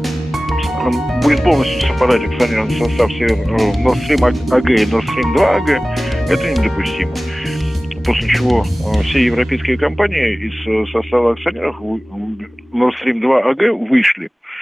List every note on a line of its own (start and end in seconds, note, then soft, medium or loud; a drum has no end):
0.00 0.25 D#2 medium
0.00 0.22 A#3 medium
0.00 0.23 D4 medium
0.00 0.23 D#4 medium
0.00 0.23 F4 medium
0.00 0.24 A#4 medium
0.04 snare loud
0.04 closed hi-hat medium
0.34 0.46 D#3 medium
0.34 0.48 C#6 medium
0.34 closed hi-hat medium
0.34 low conga medium
0.47 0.67 A#3 medium
0.47 0.67 D4 medium
0.47 0.68 D#4 medium
0.47 0.68 F4 medium
0.47 0.68 A#4 medium
0.47 0.63 A#5 medium
0.47 muted fretless electric bass stroke soft
0.47 kick medium
0.63 0.99 D#2 medium
0.63 0.79 F#5 medium
0.63 closed hi-hat medium
0.63 high conga medium
0.77 1.06 A#3 medium
0.77 1.06 D4 medium
0.77 1.06 D#4 medium
0.77 1.07 F4 medium
0.77 1.07 G4 medium
0.77 0.92 A#5 medium
0.92 1.08 F#5 medium
0.92 closed hi-hat medium
1.07 1.52 A#1 medium
1.07 1.22 D#5 medium
1.07 high conga medium
1.07 low conga medium
1.22 1.32 A#3 medium
1.22 1.32 D4 medium
1.22 1.32 D#4 medium
1.22 1.32 F4 medium
1.22 1.32 A#4 medium
1.22 1.37 C#5 medium
1.22 snare loud
1.22 closed hi-hat medium
1.37 1.84 A#3 medium
1.37 1.85 D4 medium
1.37 1.85 D#4 medium
1.37 1.85 F4 medium
1.37 1.85 A#4 medium
1.37 1.51 D#5 medium
1.37 kick medium
1.37 high conga medium
1.51 1.63 C3 medium
1.51 1.81 C#5 medium
1.51 open hi-hat medium
1.51 low conga medium
1.81 2.05 D#2 medium
1.81 2.96 G4 medium
1.81 2.97 A#4 medium
1.81 kick loud
1.81 closed hi-hat medium
1.96 snare soft
1.96 high conga medium
2.10 2.49 A#3 medium
2.10 2.49 D4 medium
2.10 2.49 D#4 medium
2.10 2.50 F4 soft
2.10 2.50 A#4 medium
2.10 closed hi-hat medium
2.10 high conga medium
2.26 2.61 D#2 medium
2.40 snare loud
2.40 closed hi-hat medium
2.68 2.82 D#3 medium
2.68 3.27 A#3 medium
2.68 3.27 D4 medium
2.68 3.27 D#4 medium
2.68 3.27 F4 medium
2.68 3.27 A#4 medium
2.68 open hi-hat medium
2.68 low conga medium
2.85 kick medium
2.99 3.36 D#2 medium
2.99 closed hi-hat medium
2.99 high conga soft
3.28 3.56 D5 medium
3.28 kick medium
3.28 closed hi-hat medium
3.44 3.90 A#1 medium
3.44 high conga medium
3.44 low conga medium
3.57 3.96 A#3 medium
3.57 3.96 D4 medium
3.57 3.97 D#4 medium
3.57 3.97 F4 medium
3.57 3.97 G4 medium
3.57 4.13 F5 medium
3.57 snare medium
3.57 closed hi-hat medium
3.74 kick medium
3.74 high conga medium
3.88 4.01 C3 medium
3.88 open hi-hat medium
3.88 low conga medium
4.16 4.42 D#2 medium
4.16 4.36 A#3 medium
4.16 4.37 D4 medium
4.16 4.37 D#4 medium
4.16 4.37 F4 medium
4.16 4.37 G4 loud
4.16 kick medium
4.16 closed hi-hat medium
4.34 snare soft
4.34 high conga medium
4.46 4.95 A#3 medium
4.46 4.96 D4 medium
4.46 4.96 D#4 medium
4.46 4.96 F4 medium
4.46 4.96 G4 medium
4.46 closed hi-hat medium
4.46 high conga medium
4.63 4.99 D#2 medium
4.77 snare medium
4.77 closed hi-hat medium
5.07 5.20 D#3 medium
5.07 5.22 C#6 medium
5.07 closed hi-hat medium
5.07 low conga medium
5.21 5.40 A#3 medium
5.21 5.41 D4 medium
5.21 5.41 D#4 medium
5.21 5.41 F4 medium
5.21 5.41 A#4 medium
5.21 5.36 A#5 medium
5.21 muted fretless electric bass stroke soft
5.21 kick medium
5.36 5.73 D#2 medium
5.36 5.51 F#5 medium
5.36 closed hi-hat medium
5.36 high conga medium
5.51 5.80 A#3 medium
5.51 5.80 D4 soft
5.51 5.80 D#4 medium
5.51 5.81 F4 medium
5.51 5.81 G4 medium
5.51 5.66 A#5 medium
5.67 5.82 F#5 medium
5.67 closed hi-hat soft
5.82 6.28 A#1 medium
5.82 5.96 D#5 medium
5.82 high conga medium
5.95 6.05 A#3 medium
5.95 6.06 D4 soft
5.95 6.06 D#4 soft
5.95 6.06 F4 medium
5.95 6.06 G4 medium
5.95 6.12 C#5 medium
5.95 snare medium
5.95 closed hi-hat medium
6.11 6.59 A#3 medium
6.11 6.59 D4 medium
6.11 6.59 D#4 medium
6.11 6.59 F4 medium
6.11 6.60 A#4 medium
6.11 6.26 D#5 medium
6.11 kick medium
6.11 high conga medium
6.26 6.38 C3 medium
6.26 6.56 C#5 medium
6.26 open hi-hat medium
6.26 low conga medium
6.56 6.80 D#2 medium
6.56 7.72 G4 medium
6.56 7.72 A#4 medium
6.56 kick medium
6.56 closed hi-hat medium
6.72 high conga medium
6.85 7.24 A#3 medium
6.85 7.24 D4 soft
6.85 7.24 D#4 soft
6.85 7.25 F4 soft
6.85 7.25 A#4 medium
6.85 snare soft
6.85 closed hi-hat medium
6.85 high conga medium
7.01 7.36 D#2 medium
7.15 snare medium
7.15 closed hi-hat medium
7.43 7.57 D#3 medium
7.43 8.02 A#3 medium
7.43 8.02 D4 medium
7.43 8.03 D#4 medium
7.43 8.03 F4 medium
7.43 8.03 A#4 medium
7.43 open hi-hat medium
7.61 muted fretless electric bass stroke soft
7.61 kick medium
7.75 8.11 D#2 medium
7.75 closed hi-hat medium
7.75 high conga soft
8.05 kick medium
8.05 closed hi-hat soft
8.19 8.33 A#1 medium
8.19 snare soft
8.19 high conga soft
8.33 8.48 A#2 medium
8.33 8.72 A#3 medium
8.33 8.72 D4 medium
8.33 8.73 D#4 medium
8.33 8.73 F4 medium
8.33 8.73 A#4 medium
8.33 snare medium
8.33 closed hi-hat medium
8.33 high conga soft
8.50 8.63 G2 medium
8.50 kick medium
8.50 high conga medium
8.63 8.77 F2 medium
8.63 open hi-hat medium
8.63 low conga medium
8.79 8.92 D#2 medium
8.79 low conga medium
8.89 12.76 A#3 medium
8.89 12.77 D4 medium
8.93 12.79 D#2 medium
8.93 12.78 D#4 medium
8.93 12.79 F4 medium
8.93 12.80 G4 medium
8.93 kick medium
8.93 crash medium
8.93 high conga medium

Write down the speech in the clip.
будет полностью совпадать акционерный состав э, Nord Stream АГ и Nord Stream 2 АГ, это недопустимо. После чего э, все европейские компании из э, состава акционеров Nord Stream 2 АГ вышли.